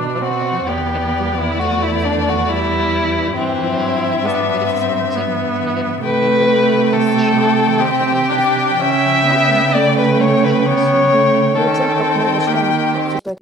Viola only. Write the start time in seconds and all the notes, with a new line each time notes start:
Already playing: D4
0.22 C4
0.68 B3
1.60 A3
2.49 G3
3.36 E3
3.80 E4
4.25 D4
4.71 C4
5.16 B3
6.05 A3
7.81 C4
8.30 D4
8.80 C#4
9.27 B3
9.73 A3
10.67 B3
11.12 A3
11.57 C#4
12.01 C4
12.47 A#3
12.94 C4